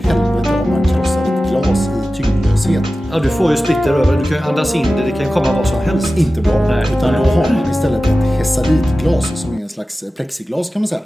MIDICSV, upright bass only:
0, 0, Header, 1, 2, 480
1, 0, Start_track
1, 0, Tempo, 400000
1, 52, Time_signature, 4, 2, 24, 8
1, 11492, End_track
2, 0, Start_track
2, 0, Title_t, "Upright bass"
2, 0, Program_c, 0, 32
2, 49, Note_on_c, 0, 32, 94
2, 723, Note_off_c, 0, 32, 0
2, 772, Note_on_c, 0, 39, 77
2, 996, Note_off_c, 0, 39, 0
2, 1005, Note_on_c, 0, 39, 104
2, 1232, Note_off_c, 0, 39, 0
2, 1253, Note_on_c, 0, 39, 91
2, 1476, Note_off_c, 0, 39, 0
2, 1966, Note_on_c, 0, 32, 86
2, 2642, Note_off_c, 0, 32, 0
2, 2685, Note_on_c, 0, 32, 79
2, 2913, Note_off_c, 0, 32, 0
2, 2920, Note_on_c, 0, 32, 102
2, 3150, Note_off_c, 0, 32, 0
2, 3159, Note_on_c, 0, 32, 76
2, 3390, Note_off_c, 0, 32, 0
2, 3891, Note_on_c, 0, 34, 89
2, 4565, Note_off_c, 0, 34, 0
2, 4603, Note_on_c, 0, 41, 73
2, 4832, Note_off_c, 0, 41, 0
2, 4844, Note_on_c, 0, 41, 102
2, 5072, Note_off_c, 0, 41, 0
2, 5083, Note_on_c, 0, 41, 83
2, 5312, Note_off_c, 0, 41, 0
2, 5810, Note_on_c, 0, 39, 85
2, 6485, Note_off_c, 0, 39, 0
2, 6531, Note_on_c, 0, 34, 80
2, 6756, Note_off_c, 0, 34, 0
2, 6768, Note_on_c, 0, 34, 109
2, 6979, Note_off_c, 0, 34, 0
2, 6986, Note_on_c, 0, 34, 79
2, 7111, Note_off_c, 0, 34, 0
2, 7244, Note_on_c, 0, 39, 91
2, 7695, Note_off_c, 0, 39, 0
2, 7733, Note_on_c, 0, 32, 97
2, 8405, Note_off_c, 0, 32, 0
2, 8451, Note_on_c, 0, 39, 86
2, 8675, Note_off_c, 0, 39, 0
2, 8688, Note_on_c, 0, 39, 105
2, 8914, Note_off_c, 0, 39, 0
2, 8926, Note_on_c, 0, 39, 86
2, 9041, Note_off_c, 0, 39, 0
2, 9170, Note_on_c, 0, 30, 94
2, 9617, Note_off_c, 0, 30, 0
2, 9644, Note_on_c, 0, 32, 95
2, 10319, Note_off_c, 0, 32, 0
2, 10363, Note_on_c, 0, 36, 86
2, 10590, Note_off_c, 0, 36, 0
2, 10600, Note_on_c, 0, 36, 105
2, 10828, Note_off_c, 0, 36, 0
2, 10847, Note_on_c, 0, 36, 85
2, 11072, Note_off_c, 0, 36, 0
2, 11492, End_track
0, 0, End_of_file